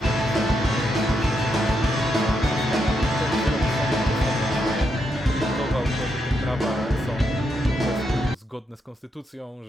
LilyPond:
<<
  \new Staff \with { instrumentName = "Overdriven electric guitar" } { \time 4/4 \key d \major \tempo 4 = 201 <a' a''>8 <a' a''>4 <a' a''>8 <cis'' cis'''>8 <b' b''>4 r8 | <a' a''>8 <a' a''>4 <a' a''>8 <d'' d'''>8 <cis'' cis'''>4 r8 | <fis' fis''>8 <fis' fis''>4 <fis' fis''>8 <a' a''>4 <b' b''>8 <a' a''>8~ | <a' a''>2. r4 |
<g' g''>8 <d' d''>4 <c' c''>8 <c' c''>4 r8 <g' g''>8~ | <g' g''>4. r2 r8 | <e' e''>8 <d' d''>4 <e' e''>4 <fis' fis''>4 <g' g''>8 | }
  \new Staff \with { instrumentName = "Distorted electric guitar" } { \clef bass \time 4/4 \key d \major <a, e a>4 <a, e a>4 <a, e a>4 <a, e a>4 | <a, e a>4 <a, e a>4 <a, e a>4 <a, e a>4 | <d a d'>4 <d a d'>4 <d a d'>4 <d a d'>4 | <a, e a>4 <a, e a>4 <a, e a>4 <a, e a>4 |
r1 | r1 | r1 | }
  \new Staff \with { instrumentName = "Picked electric bass" } { \clef bass \time 4/4 \key d \major a,,8 a,,8 a,,8 a,,8 a,,8 a,,8 a,,8 a,,8 | a,,8 a,,8 a,,8 a,,8 e,8 a,,8 a,4 | d,8 d,8 d,8 d,8 d,8 d,8 d,8 d,8 | a,,8 a,,8 a,,8 a,,8 e,8 a,,8 fis,,4 |
g,,8 g,,8 g,,8 c,8 c,8 c,8 c,8 g,,8 | g,,8 e,,8 g,,8 cis,8 d,4 d,8 a,,8 | g,,8 g,,8 cis,8 c,8 c,8 c,8 c,8 g,,8 | }
  \new DrumStaff \with { instrumentName = "Drums" } \drummode { \time 4/4 <cymc bd>8 cymc8 <cymc sn>8 <cymc bd>8 <cymc bd>8 cymc8 <cymc sn>8 <cymc bd>8 | <cymc bd>8 cymc8 <cymc sn>8 <cymc bd>8 <cymc bd>8 cymc8 <cymc sn>8 <cymc bd>8 | <cymc bd>8 cymc8 <cymc sn>8 <cymc bd>8 <cymc bd>8 cymc8 <cymc sn>8 <cymc bd>8 | <cymc bd>8 cymc8 <cymc sn>8 <cymc bd>8 <cymc bd>8 cymc8 sn8 sn8 |
<cymc bd>4 cymc8 <cymc bd>8 <cymc sn>4 <cymc bd>8 <cymc bd>8 | cymc4 <cymc bd>4 <cymc sn>4 <cymc bd>4 | <cymc bd>4 cymc8 bd8 <cymc sn>4 <cymc bd>8 bd8 | }
>>